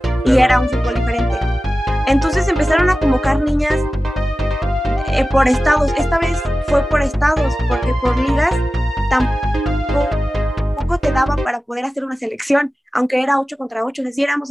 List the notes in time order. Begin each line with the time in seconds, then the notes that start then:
0.04 A#1 F4 A#4 D5
0.27 A#1
0.38 F4 A#4 D5
0.50 A#1 D5
0.72 A#1 F4 A#4 D#5 F5
0.84 F4 A#4 D5
0.95 A#1 F5
1.18 A#1 F4 A#4 D5
1.30 G5
1.41 A#1
1.64 G1 G#5
1.87 G#1 D#4 G#4 C5
2.10 G#1
2.21 D#4 G#4 C5
2.33 G#1 F5
2.56 G#1 D#4 G#4 C5
2.67 D#4 G#4 C5
2.79 G#1 D#5
3.01 G#1 D#4 G#4 C5 D#5
3.24 G#1
3.47 F1
3.70 G1 D#4 G4 C5
3.93 G1
4.05 D#4 G4 C5
4.16 G1 D#5
4.39 G1 D#4 G4 C5 D#5
4.51 D#4 G4 C5
4.62 G1 F5
4.85 G1 D#4 G4 C5
4.96 G5
5.08 G1
5.31 G1 G#5
5.53 F1 F4 G#4 C5
5.76 F1
5.88 F4 G#4 A#4
5.99 F1 F5
6.22 F1 F4 G#4 C5 F5
6.34 F4 G#4 C5
6.45 F1 D#5
6.68 F1 F4 G#4 C5 D#5
6.91 F1
7.14 G#1
7.36 A#1 F4 A#4 D5 A#5
7.59 A#1
7.71 F4 A#4 D5 G#5
7.82 A#1 C6
8.05 A#1 F4 A#4 D5
8.17 F4 A#4 D5
8.28 A#1 A#5
8.51 A#1 F4 A#4 C5
8.74 A#1 A#5
8.97 G1
9.20 G#1 D#4 G#4 C5 G#5
9.43 G#1
9.54 D#4 G#4 C5
9.66 G#1 F5
9.89 G#1 D#4 G#4 C5
10.00 D#4 G#4 C5
10.12 G#1 D#5
10.35 G#1 D#4 G#4 C5
10.57 G#1
10.80 F1
11.03 G1 D#4 G4 C5
11.26 G1
11.38 D#4 G4 C5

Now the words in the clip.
y era un fútbol diferente. Entonces empezaron a convocar niñas eh, por estados. Esta vez fue por estados, porque por ligas tampoco te daba para poder hacer una selección, aunque era 8 contra 8, es decir, éramos